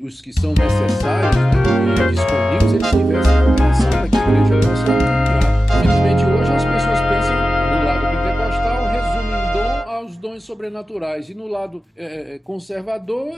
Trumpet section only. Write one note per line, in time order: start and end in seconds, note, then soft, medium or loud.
1.20 1.29 G#4 medium
1.20 1.29 C5 medium
1.20 1.29 D#5 medium
1.20 1.29 F5 medium
1.64 1.78 G4 medium
1.64 1.78 A#4 medium
1.64 1.78 C#5 medium
1.64 1.78 F5 medium
2.81 2.89 G#4 medium
2.81 2.89 C5 medium
2.81 2.89 D#5 medium
2.81 2.89 F5 loud
3.24 3.38 G#4 medium
3.24 3.38 C5 medium
3.24 3.38 D#5 medium
3.24 3.38 F5 medium
5.68 5.79 G#4 medium
5.68 5.79 C5 medium
5.68 5.79 D#5 medium
5.68 5.79 F5 loud
5.85 9.79 C5 medium
5.85 9.79 D#5 medium
5.85 9.79 F5 medium